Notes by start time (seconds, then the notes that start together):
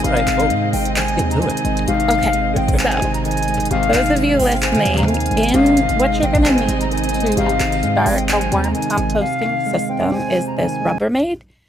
Already playing: C3 D#3 G#3 C4 D#4 G#4 C5 D#5
0.04 G#1 C3 F5, closed hi-hat
0.17 closed hi-hat
0.27 G#1 D#3, clap, closed hi-hat
0.40 closed hi-hat
0.50 G#2 G#3, closed hi-hat
0.73 G#1 C4 G5, open hi-hat
0.85 closed hi-hat
0.96 C5 G#5, clap, closed hi-hat
1.08 closed hi-hat
1.19 D#2 C3, closed hi-hat
1.31 A#5, closed hi-hat
1.42 D#3 G#5, closed hi-hat
1.50 closed hi-hat
1.57 closed hi-hat
1.65 G#1 G#3, closed hi-hat
1.77 closed hi-hat
1.88 G#1 G#2 C3 D#3 G#4 F5, closed hi-hat
2.00 closed hi-hat
2.10 D#3, closed hi-hat
2.23 G#1, closed hi-hat
2.33 G#3, closed hi-hat
2.56 G#1 C4 G5, closed hi-hat
2.68 kick, closed hi-hat
2.79 C5 G#5, clap, closed hi-hat
2.91 closed hi-hat
3.02 G#1 C3, closed hi-hat
3.14 A#5, closed hi-hat
3.25 D#3 G#5, closed hi-hat
3.31 closed hi-hat
3.37 closed hi-hat
3.43 closed hi-hat
3.48 G#3, closed hi-hat
3.54 closed hi-hat
3.60 closed hi-hat
3.65 closed hi-hat
3.71 G#1 G#2 C3 D#3 F5, closed hi-hat
3.83 closed hi-hat
3.94 G#1 D#3, clap, closed hi-hat
4.06 closed hi-hat
4.16 G#3, closed hi-hat
4.39 G#1 C4 G5, open hi-hat
4.52 closed hi-hat
4.62 C5 G#5, clap, closed hi-hat
4.75 D#3, closed hi-hat
4.85 D#2 C3, closed hi-hat
4.97 A#5, closed hi-hat
5.08 D#3 G#5, closed hi-hat
5.14 closed hi-hat
5.20 closed hi-hat
5.26 closed hi-hat
5.31 G#1 G#3, closed hi-hat
5.37 closed hi-hat
5.43 closed hi-hat
5.49 closed hi-hat
5.54 G#1 G#2 C3 D#3 C4 D#4 D#5 F5, closed hi-hat
5.66 closed hi-hat
5.77 D#3, closed hi-hat
5.89 G#1, closed hi-hat
6.00 G#3, closed hi-hat
6.23 G#1 C4 G5, closed hi-hat
6.35 kick, closed hi-hat
6.46 C5 G#5, clap, closed hi-hat
6.58 G1, closed hi-hat
6.68 G#1 C3, closed hi-hat
6.81 A#5, closed hi-hat
6.91 D#3 G#5, closed hi-hat
6.97 closed hi-hat
7.04 closed hi-hat
7.09 closed hi-hat
7.14 G#3, closed hi-hat
7.20 closed hi-hat
7.26 closed hi-hat
7.32 closed hi-hat
7.37 G#1 G#2 C3 D#3 F5, closed hi-hat
7.49 closed hi-hat
7.60 G#1 D#3, clap, closed hi-hat
7.72 closed hi-hat
7.83 G#2 G#3, closed hi-hat
8.06 G#1 C4 G5, open hi-hat
8.18 closed hi-hat
8.29 C5 G#5, clap, closed hi-hat
8.41 closed hi-hat
8.52 D#2 C3, closed hi-hat
8.64 A#5, closed hi-hat
8.74 D#3 G#5, closed hi-hat
8.82 closed hi-hat
8.90 closed hi-hat
8.98 G#1 G#3, closed hi-hat
9.10 closed hi-hat
9.20 C3 F5
9.43 D#3
9.66 G#3
9.89 C4 G5
10.12 C5 G#5
10.35 C3
10.47 A#5
10.58 D#3 G#5
10.81 G#3